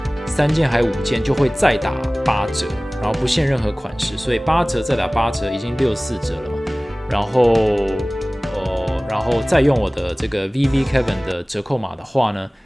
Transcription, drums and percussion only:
0.05 kick, closed hi-hat
0.27 kick, closed hi-hat
0.38 closed hi-hat
0.49 snare, closed hi-hat
0.72 closed hi-hat
0.82 closed hi-hat
0.93 closed hi-hat
1.16 kick, closed hi-hat
1.27 closed hi-hat
1.37 snare, closed hi-hat
1.60 closed hi-hat
1.71 closed hi-hat
1.82 closed hi-hat
2.04 kick, closed hi-hat
2.15 closed hi-hat
2.26 snare, closed hi-hat
2.48 closed hi-hat
2.59 closed hi-hat
2.70 kick, closed hi-hat
2.92 closed hi-hat
3.03 closed hi-hat
3.14 snare, closed hi-hat
3.36 kick, open hi-hat
3.47 closed hi-hat
3.58 kick
4.02 snare
4.47 kick
4.91 snare
5.13 kick
5.35 kick
5.79 snare
6.23 kick
6.67 snare
7.11 kick, closed hi-hat
7.22 closed hi-hat
7.33 closed hi-hat
7.44 closed hi-hat
7.55 snare, closed hi-hat
7.66 closed hi-hat
7.78 closed hi-hat
7.88 closed hi-hat
7.99 kick, closed hi-hat
8.11 closed hi-hat
8.21 closed hi-hat
8.33 closed hi-hat
8.43 snare, closed hi-hat
8.54 closed hi-hat
8.66 kick, closed hi-hat
8.77 closed hi-hat
8.88 kick, closed hi-hat
8.99 closed hi-hat
9.10 closed hi-hat
9.21 closed hi-hat
9.32 snare, closed hi-hat
9.43 closed hi-hat
9.54 kick, closed hi-hat
9.65 closed hi-hat
9.76 kick, closed hi-hat
9.87 closed hi-hat
9.98 closed hi-hat
10.09 closed hi-hat
10.20 kick, snare
10.64 kick, closed hi-hat, crash
10.86 kick, closed hi-hat
10.97 closed hi-hat
11.08 snare, closed hi-hat

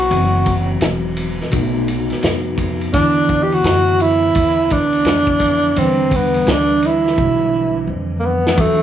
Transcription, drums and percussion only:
0.11 ride
0.46 kick, ride
0.81 snare, hi-hat pedal, ride
1.17 ride
1.41 snare
1.52 kick, ride
1.88 ride
2.10 snare, ride
2.22 snare, hi-hat pedal, ride
2.58 kick, ride
2.81 ride
2.94 kick, ride
3.29 kick, ride
3.52 ride
3.64 snare, hi-hat pedal, ride
4.00 ride
4.35 kick, ride
4.70 kick, ride
4.93 ride
5.05 snare, hi-hat pedal, ride
5.27 kick
5.40 kick, ride
5.76 ride
6.11 kick, ride
6.34 ride
6.47 snare, hi-hat pedal, ride
6.82 ride
7.07 snare
7.18 kick
8.47 snare
8.58 kick, ride

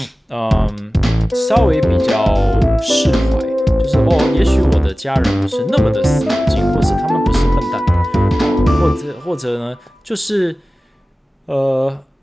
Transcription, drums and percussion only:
0.51 kick, closed hi-hat
0.68 closed hi-hat
0.78 closed hi-hat
0.95 kick, closed hi-hat
1.03 snare, clap, closed hi-hat
1.21 closed hi-hat
1.30 closed hi-hat
1.48 closed hi-hat
1.56 kick, closed hi-hat
1.73 closed hi-hat
1.83 kick, closed hi-hat
2.00 snare, closed hi-hat
2.08 snare, clap, closed hi-hat
2.26 kick, closed hi-hat
2.35 open hi-hat
2.53 closed hi-hat
2.62 kick, closed hi-hat
2.79 closed hi-hat
2.88 closed hi-hat
3.05 kick, closed hi-hat
3.14 snare, clap, closed hi-hat
3.32 closed hi-hat
3.41 closed hi-hat
3.58 closed hi-hat
3.67 kick, closed hi-hat
3.84 closed hi-hat
3.93 kick, closed hi-hat
4.11 kick, snare, closed hi-hat
4.19 snare, clap, closed hi-hat
4.37 closed hi-hat
4.46 open hi-hat
4.63 closed hi-hat
4.72 kick, closed hi-hat
4.89 closed hi-hat
4.99 closed hi-hat
5.16 kick, closed hi-hat
5.25 snare, clap, closed hi-hat
5.42 closed hi-hat
5.51 closed hi-hat
5.69 closed hi-hat
5.77 kick, closed hi-hat
5.95 closed hi-hat
6.04 kick, closed hi-hat
6.21 snare, closed hi-hat
6.30 snare, clap, closed hi-hat
6.47 kick, closed hi-hat
6.56 open hi-hat
6.73 closed hi-hat
6.82 kick, closed hi-hat
6.99 closed hi-hat
7.08 closed hi-hat
7.26 kick, closed hi-hat
7.35 snare, clap, closed hi-hat
7.52 closed hi-hat
7.61 open hi-hat
7.78 closed hi-hat
7.87 kick, closed hi-hat
8.04 closed hi-hat
8.14 kick, closed hi-hat
8.31 kick, snare, closed hi-hat
8.40 snare, clap, closed hi-hat
8.57 closed hi-hat
8.66 kick, crash

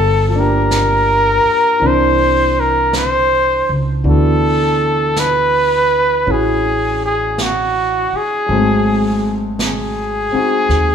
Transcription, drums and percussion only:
0.71 brush sweep, snare, hi-hat pedal
1.83 brush sweep
2.93 brush sweep, snare, hi-hat pedal
4.05 brush sweep
5.16 brush sweep, snare, hi-hat pedal
6.27 brush sweep
7.38 brush sweep, snare, hi-hat pedal
8.49 brush sweep
9.59 brush sweep, snare, hi-hat pedal
10.70 brush sweep, snare

